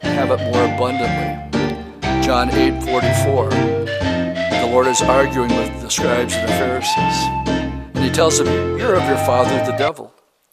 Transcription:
0.03 0.82 G1 medium
0.03 0.26 D3 medium
0.03 0.26 F3 medium
0.03 0.26 A#3 medium
0.03 0.26 D4 medium
0.03 0.26 G4 medium
0.03 0.39 D5 medium
0.37 0.56 D#5 medium
0.53 0.65 D3 medium
0.53 0.65 F3 medium
0.53 0.65 A#3 medium
0.53 0.65 D4 medium
0.53 0.65 G4 medium
0.53 0.85 F5 medium
0.86 1.32 F5 medium
1.02 1.82 D2 medium
1.02 1.25 D3 medium
1.02 1.25 F3 medium
1.02 1.25 A#3 medium
1.02 1.26 D4 medium
1.02 1.26 G4 medium
1.53 1.64 D3 medium
1.53 1.64 F3 medium
1.53 1.64 A#3 medium
1.53 1.65 D4 medium
1.53 1.65 G4 medium
2.02 2.81 C2 medium
2.02 2.24 C3 medium
2.02 2.25 G3 medium
2.02 2.25 A#3 medium
2.02 2.25 E4 medium
2.02 2.25 G4 medium
2.02 2.80 G5 medium
2.52 2.63 C3 medium
2.52 2.63 G3 medium
2.52 2.63 A#3 medium
2.52 2.64 E4 medium
2.52 2.64 G4 medium
2.85 3.05 F5 loud
3.01 3.80 G1 medium
3.01 3.23 C3 medium
3.01 3.23 G3 medium
3.01 3.24 A#3 medium
3.01 3.24 E4 medium
3.01 3.24 G4 medium
3.01 3.34 E5 medium
3.36 3.55 G4 medium
3.50 3.62 C3 medium
3.50 3.62 G3 medium
3.50 3.62 A#3 medium
3.50 3.62 E4 medium
3.50 3.63 G4 loud
3.50 3.84 A#4 medium
3.86 4.05 D5 medium
4.00 4.79 F2 medium
4.00 4.22 F3 medium
4.00 4.22 C4 medium
4.00 4.23 D#4 medium
4.00 4.23 A4 medium
4.00 4.33 D#5 medium
4.35 4.53 E5 medium
4.50 4.61 F3 medium
4.50 4.62 C4 medium
4.50 4.62 D#4 medium
4.50 4.62 A4 medium
4.50 4.82 F5 medium
4.83 5.45 A5 medium
4.99 5.78 C2 medium
4.99 5.21 F3 medium
4.99 5.22 C4 medium
4.99 5.22 D#4 medium
4.99 5.22 A4 medium
5.49 5.60 F3 medium
5.49 5.60 C4 medium
5.49 5.61 D#4 medium
5.49 5.61 A4 loud
5.97 6.77 F2 medium
5.97 6.20 F3 medium
5.97 6.20 C4 medium
5.97 6.20 D#4 medium
5.97 6.21 A4 medium
6.31 6.50 E5 medium
6.47 6.59 F3 medium
6.47 6.59 C4 medium
6.47 6.59 D#4 medium
6.47 6.59 A4 medium
6.47 6.82 F5 medium
6.80 7.47 A5 loud
6.97 7.76 C2 medium
6.97 7.19 F3 medium
6.97 7.19 C4 medium
6.97 7.19 D#4 medium
6.97 7.19 A4 medium
7.46 7.58 F3 medium
7.46 7.58 C4 medium
7.46 7.58 D#4 medium
7.46 7.59 A4 medium
7.95 8.35 F1 medium
7.95 8.18 F3 medium
7.95 8.18 C4 medium
7.95 8.18 D#4 medium
7.95 8.18 A4 medium
8.28 8.80 F4 medium
8.28 8.80 A4 medium
8.44 8.87 F1 medium
8.44 8.57 F3 medium
8.44 8.57 C4 medium
8.44 8.57 D#4 medium
8.44 8.58 A4 medium
8.78 8.99 A4 medium
8.78 8.98 C5 medium
8.94 9.36 G1 medium
8.94 9.17 F3 medium
8.94 9.17 C4 medium
8.94 9.18 D#4 medium
8.94 9.18 A4 medium
8.94 9.79 D#5 medium
8.94 9.09 F#5 medium
9.09 9.80 G5 medium
9.43 9.86 A1 medium
9.43 9.56 F3 medium
9.43 9.56 C4 medium
9.43 9.57 D#4 medium
9.43 9.57 A4 medium
9.77 9.88 D5 medium
9.77 9.88 F5 loud

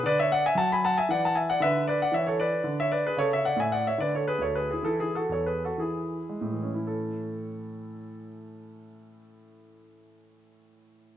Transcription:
0.03 0.44 D3 medium
0.03 0.17 B4 medium
0.03 0.18 D5 loud
0.19 0.31 C#5 medium
0.19 0.31 E5 medium
0.32 0.43 D5 medium
0.32 0.44 F#5 loud
0.46 0.57 E5 medium
0.46 0.57 G#5 loud
0.55 0.97 F#3 medium
0.55 0.69 F#5 medium
0.55 0.69 A5 loud
0.72 0.83 G#5 medium
0.72 0.83 B5 medium
0.85 0.95 F#5 medium
0.85 0.96 A5 loud
0.98 1.09 E5 medium
0.98 1.09 G#5 medium
1.09 1.50 E3 medium
1.09 1.22 D5 medium
1.09 1.22 F#5 medium
1.25 1.35 F#5 medium
1.25 1.36 A5 loud
1.35 1.47 E5 medium
1.35 1.47 G#5 medium
1.50 1.61 D5 medium
1.50 1.61 F#5 loud
1.60 2.01 D3 medium
1.60 1.85 B4 medium
1.60 1.83 E5 loud
1.88 1.99 B4 medium
1.88 1.99 D5 medium
2.02 2.13 D5 medium
2.02 2.13 F#5 medium
2.12 2.53 E3 medium
2.12 2.25 C#5 medium
2.12 2.25 E5 medium
2.27 2.38 A4 medium
2.27 2.38 C#5 medium
2.40 2.75 B4 medium
2.40 2.77 D5 medium
2.64 3.05 D3 medium
2.80 2.91 C#5 medium
2.80 2.91 E5 medium
2.92 3.03 B4 medium
2.92 3.03 D5 medium
3.07 3.18 G#4 medium
3.07 3.18 B4 medium
3.17 3.49 C#3 medium
3.17 3.30 A4 medium
3.17 3.30 C#5 loud
3.33 3.44 C#5 medium
3.33 3.45 E5 medium
3.45 3.57 D5 medium
3.45 3.57 F#5 medium
3.56 3.89 A2 medium
3.56 3.72 G#5 medium
3.61 3.71 E5 medium
3.72 3.84 D5 medium
3.72 3.85 F#5 medium
3.87 3.99 C#5 medium
3.87 3.99 E5 medium
3.98 4.32 D3 medium
3.98 4.12 B4 medium
3.98 4.13 D5 medium
4.15 4.27 A4 medium
4.15 4.27 C#5 medium
4.28 4.40 G#4 medium
4.28 4.41 B4 medium
4.38 4.74 D2 soft
4.38 4.55 C#5 medium
4.44 4.55 A4 medium
4.55 4.69 G#4 medium
4.55 4.69 B4 medium
4.71 4.84 E4 medium
4.71 4.85 G#4 medium
4.83 5.20 E3 medium
4.83 4.99 E4 medium
4.83 4.99 A4 medium
5.00 5.15 E4 medium
5.00 5.15 G#4 medium
5.15 5.30 F#4 medium
5.15 5.31 A4 medium
5.29 5.68 E2 soft
5.29 5.47 C#5 medium
5.33 5.47 A4 soft
5.46 5.62 G#4 medium
5.46 5.62 B4 medium
5.65 5.79 F#4 soft
5.65 5.80 A4 medium
5.78 6.19 E3 soft
5.78 6.73 E4 soft
5.78 6.70 G#4 medium
6.29 6.74 G#3 soft
6.41 9.72 A2 soft
6.52 9.83 E3 soft
6.63 9.94 C#4 soft
6.74 10.05 E4 soft
6.87 10.18 A4 medium

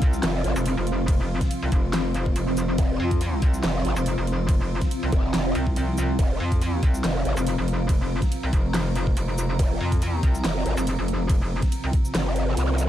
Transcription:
0.00 0.22 C2 loud
0.00 12.88 C3 medium
0.00 12.88 F3 medium
0.00 12.88 C4 medium
0.00 12.88 F4 medium
0.00 2.77 F5 medium
0.00 12.88 F5 medium
0.00 6.50 C6 loud
0.00 kick loud
0.00 closed hi-hat medium
0.13 shaker medium
0.23 0.43 F1 medium
0.23 snare loud
0.23 clap medium
0.23 closed hi-hat medium
0.23 ride medium
0.44 0.54 G#1 loud
0.44 closed hi-hat medium
0.56 0.75 F1 loud
0.56 shaker medium
0.66 closed hi-hat medium
0.66 ride soft
0.77 1.39 F1 loud
0.87 closed hi-hat medium
1.08 kick loud
1.08 closed hi-hat medium
1.08 ride medium
1.41 kick medium
1.41 snare soft
1.41 closed hi-hat medium
1.51 closed hi-hat medium
1.51 ride soft
1.62 1.71 C2 loud
1.72 2.34 F1 loud
1.72 kick loud
1.72 closed hi-hat medium
1.93 snare loud
1.93 clap medium
1.93 closed hi-hat medium
1.93 ride medium
2.14 closed hi-hat medium
2.26 kick medium
2.36 2.77 F1 medium
2.36 closed hi-hat medium
2.36 ride soft
2.57 closed hi-hat medium
2.57 shaker medium
2.78 2.98 F1 loud
2.78 6.18 A#5 medium
2.78 kick loud
2.78 closed hi-hat medium
2.78 ride medium
3.00 3.41 F2 loud
3.11 kick medium
3.11 closed hi-hat medium
3.21 closed hi-hat medium
3.21 ride soft
3.42 3.62 C2 loud
3.42 kick loud
3.42 closed hi-hat medium
3.54 shaker medium
3.63 3.83 F1 loud
3.63 snare loud
3.63 clap loud
3.63 closed hi-hat medium
3.63 ride medium
3.85 3.95 G#1 loud
3.85 closed hi-hat medium
3.96 4.16 F1 loud
3.96 shaker medium
4.06 closed hi-hat medium
4.06 ride soft
4.18 4.80 F1 medium
4.27 closed hi-hat medium
4.49 kick loud
4.49 closed hi-hat medium
4.49 ride medium
4.81 kick medium
4.81 snare soft
4.81 closed hi-hat medium
4.91 closed hi-hat medium
4.91 ride soft
5.03 5.11 C2 loud
5.12 5.32 F1 loud
5.12 kick loud
5.12 closed hi-hat medium
5.34 5.54 F1 loud
5.34 snare loud
5.34 clap medium
5.34 closed hi-hat medium
5.34 ride medium
5.55 6.17 C2 medium
5.55 closed hi-hat medium
5.67 kick medium
5.76 closed hi-hat medium
5.76 ride soft
5.98 closed hi-hat medium
5.98 shaker medium
6.19 6.39 F1 medium
6.19 9.58 F5 medium
6.19 kick loud
6.19 closed hi-hat medium
6.19 ride medium
6.40 6.81 F2 loud
6.48 12.88 A#5 medium
6.52 kick medium
6.52 closed hi-hat medium
6.61 closed hi-hat medium
6.61 ride soft
6.83 7.02 C2 loud
6.83 kick loud
6.83 closed hi-hat medium
6.94 shaker medium
7.04 7.24 F1 loud
7.04 snare loud
7.04 clap medium
7.04 closed hi-hat medium
7.04 ride medium
7.25 7.35 G#1 loud
7.25 closed hi-hat medium
7.37 7.56 F1 loud
7.37 shaker medium
7.47 closed hi-hat medium
7.47 ride soft
7.58 8.20 F1 medium
7.68 closed hi-hat medium
7.89 kick loud
7.89 closed hi-hat medium
7.89 ride medium
8.22 kick medium
8.22 snare soft
8.22 closed hi-hat medium
8.32 closed hi-hat medium
8.32 ride soft
8.43 8.51 C2 loud
8.53 9.15 F1 loud
8.53 kick loud
8.53 closed hi-hat medium
8.74 snare loud
8.74 clap medium
8.74 closed hi-hat medium
8.74 ride medium
8.96 closed hi-hat medium
9.07 kick medium
9.17 9.58 F1 loud
9.17 closed hi-hat medium
9.17 ride soft
9.38 closed hi-hat medium
9.38 shaker medium
9.59 9.79 F1 medium
9.59 12.88 A#5 medium
9.59 kick loud
9.59 closed hi-hat medium
9.59 ride medium
9.81 10.22 F2 loud
9.92 kick medium
9.92 closed hi-hat medium
10.02 closed hi-hat medium
10.02 ride soft
10.23 10.43 C2 loud
10.23 kick loud
10.23 closed hi-hat medium
10.35 shaker medium
10.44 10.64 F1 loud
10.44 snare loud
10.44 clap medium
10.44 closed hi-hat medium
10.44 ride medium
10.66 10.75 G#1 loud
10.66 closed hi-hat medium
10.77 10.97 F1 loud
10.77 shaker medium
10.87 closed hi-hat medium
10.87 ride medium
10.99 11.61 F1 loud
11.08 closed hi-hat medium
11.29 kick loud
11.29 closed hi-hat medium
11.29 ride medium
11.62 kick medium
11.62 snare soft
11.62 closed hi-hat medium
11.72 closed hi-hat medium
11.72 ride soft
11.84 11.92 C2 loud
11.93 kick loud
11.93 closed hi-hat medium
12.05 shaker medium
12.15 12.56 G1 loud
12.15 snare loud
12.15 clap loud
12.15 closed hi-hat medium
12.15 ride medium
12.36 closed hi-hat medium
12.57 12.88 C2 loud
12.57 closed hi-hat medium
12.57 ride soft
12.78 closed hi-hat medium
12.78 shaker medium

